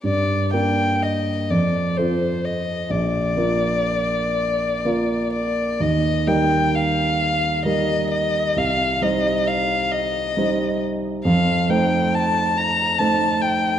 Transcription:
<<
  \new Staff \with { instrumentName = "Violin" } { \time 6/8 \key f \mixolydian \tempo 4. = 44 d''8 g''8 ees''8 d''8 c''8 ees''8 | d''2~ d''8 d''8 | ees''8 g''8 f''4 ees''8 ees''8 | f''8 ees''8 f''8 ees''4 r8 |
f''8 g''8 a''8 bes''8 a''8 g''8 | }
  \new Staff \with { instrumentName = "Grand piano" } { \time 6/8 \key f \mixolydian g,8 <bes d' bes'>4 f,8 <c' f' a'>4 | bes,,8 <bes f' bes'>4. <bes f' bes'>4 | ees,8 <g ees' bes'>4. <g ees' bes'>4 | c,8 <g ees' c''>4. <g ees' c''>4 |
f,8 <a ees' c''>4. <a ees' c''>4 | }
>>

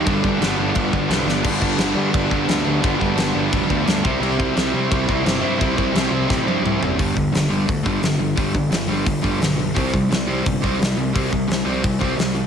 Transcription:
<<
  \new Staff \with { instrumentName = "Distorted electric guitar" } { \clef bass \time 4/4 \key g \major \tempo 4 = 173 <g, d g b d'>4 <g, d g b d'>8 <g, d g b d'>8 <g, d g b d'>4 <g, d g b d'>8 <g, d g b d'>8 | <g, d g b d'>1 | <g, d g b d'>2.~ <g, d g b d'>8 <c g c' e'>8~ | <c g c' e'>2.~ <c g c' e'>8 <c g c' e'>8~ |
<c g c' e'>2.~ <c g c' e'>8 r8 | \key c \lydian r1 | r1 | r1 |
r1 | }
  \new Staff \with { instrumentName = "Overdriven electric guitar" } { \clef bass \time 4/4 \key g \major <g, d g b d'>4 <g, d g b d'>8 <g, d g b d'>8 <g, d g b d'>4 <g, d g b d'>8 <g, d g b d'>8 | <g, d g b d'>8 <g, d g b d'>8 <g, d g b d'>8 <g, d g b d'>8 <g, d g b d'>8 <g, d g b d'>8 <g, d g b d'>8 <g, d g b d'>8 | <g, d g b d'>8 <g, d g b d'>8 <g, d g b d'>8 <g, d g b d'>8 <g, d g b d'>8 <g, d g b d'>8 <g, d g b d'>8 <c g c' e'>8 | <c g c' e'>8 <c g c' e'>8 <c g c' e'>8 <c g c' e'>8 <c g c' e'>8 <c g c' e'>8 <c g c' e'>8 <c g c' e'>8 |
<c g c' e'>8 <c g c' e'>8 <c g c' e'>8 <c g c' e'>8 <c g c' e'>8 <c g c' e'>8 <c g c' e'>8 <c g c' e'>8 | \key c \lydian <g, d g>8 <g, d>8 <g, d>8 <g, d g>8 <g, d>8 <g, d g>8 <g, d>8 <g, d>8 | <g, d g>8 <g, d>8 <g, d>8 <g, d g>8 <g, d>8 <g, d g>8 <g, d>8 <g, d>8 | <c g c'>8 <c g>8 <c g>8 <c g c'>8 <c g>8 <c g c'>8 <c g>8 <c g>8 |
<c g c'>8 <c g>8 <c g>8 <c g c'>8 <c g>8 <c g c'>8 <c g>8 <c g>8 | }
  \new Staff \with { instrumentName = "Overdriven electric guitar" } { \clef bass \time 4/4 \key g \major <g, d g>4 <g, d g>8 <g, d g>8 <g, d g>4 <g, d g>8 <g, d g>8 | <g, d g>8 <g, d g>8 <g, d g>8 <g, d g>8 <g, d g>8 <g, d g>8 <g, d g>8 <g, d g>8 | <g, d g>8 <g, d g>8 <g, d g>8 <g, d g>8 <g, d g>8 <g, d g>8 <g, d g>8 <c g c'>8 | <c g c'>8 <c g c'>8 <c g c'>8 <c g c'>8 <c g c'>8 <c g c'>8 <c g c'>8 <c g c'>8 |
<c g c'>8 <c g c'>8 <c g c'>8 <c g c'>8 <c g c'>8 <c g c'>8 <c g c'>8 <c g c'>8 | \key c \lydian <g, d g>8 <g, d>8 <g, d>8 <g, d g>8 <g, d>8 <g, d g>8 <g, d>8 <g, d>8 | <g, d g>8 <g, d>8 <g, d>8 <g, d g>8 <g, d>8 <g, d g>8 <g, d>8 <g, d>8 | <c g c'>8 <c g>8 <c g>8 <c g c'>8 <c g>8 <c g c'>8 <c g>8 <c g>8 |
<c g c'>8 <c g>8 <c g>8 <c g c'>8 <c g>8 <c g c'>8 <c g>8 <c g>8 | }
  \new Staff \with { instrumentName = "Picked electric bass" } { \clef bass \time 4/4 \key g \major g,,8 g,,8 g,,8 g,,8 g,,8 g,,8 c,8 g,,8 | g,,4 g,,8 g,8 g,,8 g,,8 d,8 d,8 | g,,8 g,,8 g,,8 g,,8 f,,8 d,8 d,8 c,8 | c,4 c,8 c8 c,8 c,8 g,,8 g,8 |
c,8 c,8 c,8 c,8 a,,8 g,8 c,8 fis,,8 | \key c \lydian g,,8 g,,8 g,,4 d,8 g,,8 g,,8 g,,8 | g,,4 g,,8 g,,8 g,,8 g,,8 b,,4 | c,8 c,8 c,4 g,,8 c,8 c,8 c,8 |
c,4 c,8 c,8 c,8 c,8 c,4 | }
  \new DrumStaff \with { instrumentName = "Drums" } \drummode { \time 4/4 <cymc bd>8 bd8 <cymc sn>4 <cymc bd>8 bd8 <cymc sn>8 sn8 | <cymc bd>8 bd8 <cymc sn>4 <cymc bd>8 bd8 <cymc sn>4 | <cymc bd>8 bd8 <cymc sn>4 <cymc bd>8 bd8 <cymc sn>8 bd8 | cymc8 bd8 <cymc sn>4 <cymc bd>8 bd8 <cymc sn>4 |
<cymc bd>8 bd8 <cymc sn>4 <bd sn>8 tommh8 toml8 tomfh8 | <hho bd>8 bd8 <hho sn>4 <hho bd>8 bd8 <hho sn>4 | <hho bd>8 bd8 <hho sn>4 <hho bd>8 bd8 <hho sn>4 | <hho bd>8 bd8 <hho sn>4 <hho bd>8 bd8 <hho sn>4 |
<hho bd>8 bd8 <hho sn>4 <hho bd>8 bd8 <hho sn>4 | }
>>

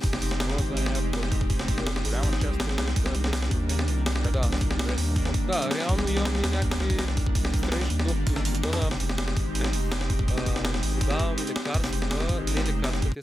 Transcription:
<<
  \new Staff \with { instrumentName = "Analog synth pad" } { \time 4/4 \key f \dorian \tempo 4 = 164 <aes c' ees' g'>4. <aes c' ees' g'>4~ <aes c' ees' g'>16 <aes c' ees' g'>4~ <aes c' ees' g'>16 | <aes c' ees' g'>4. <aes c' ees' g'>4~ <aes c' ees' g'>16 <aes c' ees' g'>8. <aes c' ees' g'>8 | <ees g bes d'>4. <ees g bes d'>4~ <ees g bes d'>16 <ees g bes d'>4~ <ees g bes d'>16 | <ees g bes d'>4. <ees g bes d'>4~ <ees g bes d'>16 <ees g bes d'>4~ <ees g bes d'>16 |
<ees g bes d'>4. <ees g bes d'>4~ <ees g bes d'>16 <ees g bes d'>4~ <ees g bes d'>16 | <ees g bes d'>4. <ees g bes d'>4~ <ees g bes d'>16 <ees g bes d'>4~ <ees g bes d'>16 | <aes c' ees' g'>4. <aes c' ees' g'>4~ <aes c' ees' g'>16 <aes c' ees' g'>4~ <aes c' ees' g'>16 | <aes c' ees' g'>4. <aes c' ees' g'>4~ <aes c' ees' g'>16 <aes c' ees' g'>4~ <aes c' ees' g'>16 |
<aes c' ees' g'>4. <aes c' ees' g'>4~ <aes c' ees' g'>16 <aes c' ees' g'>4~ <aes c' ees' g'>16 | }
  \new Staff \with { instrumentName = "Sub bass" } { \clef bass \time 4/4 \key f \dorian f,,8 f,,4 aes,,4 f,,4. | f,,8 f,,4 aes,,4 c,8 aes,,8 c,8 | c,8 c,4 ees,4 c,4. | c,8 c,4 ees,4 r4. |
c,8 c,4 ees,4 c,4. | c,8 c,4 ees,8 g,,8 g,,4 f,8 | f,,8 f,,4 aes,,4 f,,4. | f,,8 f,,4 aes,,4 r4. |
f,,8 f,,4 aes,,4 f,,4. | }
  \new DrumStaff \with { instrumentName = "Drums" } \drummode { \time 4/4 <hho bd>16 sn16 hho16 sn16 <hho sn>16 sn16 <hho bd>8 hho16 sn16 hho8 <hho sn>16 sn16 <hho bd>16 bd16 | <hho bd>16 sn16 <hho bd>16 sn16 <hho sn>16 sn16 hho8 <hho bd>16 sn16 <hho bd>8 <hho sn>16 sn16 <hho sn>16 sn16 | <hho bd>16 sn16 hho16 sn16 <hho sn>16 sn16 <hho bd>8 hho16 sn16 hho8 <hho sn>16 sn16 <hho bd>16 bd16 | <hho bd>16 sn16 <hho bd>16 sn16 <hho sn>16 sn16 hho8 <hho bd>16 sn16 <hho bd>8 hho16 hh16 <hho sn>16 sn16 |
<hho bd>16 sn16 hho16 sn16 <hho sn>16 sn16 <hho sn>16 sn16 <hho bd>16 <hho sn>16 sn16 <hho bd>16 <hho sn>16 sn16 <hho bd>16 bd16 | <hho bd>16 sn16 <hho bd>16 sn16 <hho sn>16 sn16 hho16 sn16 hho8 <hho bd>16 sn16 hho16 hh16 <hho sn>16 <hho sn>16 | <hho bd>16 sn16 hho16 sn16 <hho sn>16 sn16 <hho bd>8 hho16 sn16 hho8 <hho sn>16 sn16 <hho bd>16 bd16 | <hho bd>16 sn16 <hho bd>16 sn16 <hho sn>16 sn16 hho8 <hho bd>16 sn16 <hho bd>8 hho16 hh16 <hho sn>16 sn16 |
<hho bd>16 sn16 hho16 sn16 <hho sn>16 sn16 <hho bd>8 hho16 sn16 hho8 <hho sn>16 sn16 <hho bd>16 bd16 | }
>>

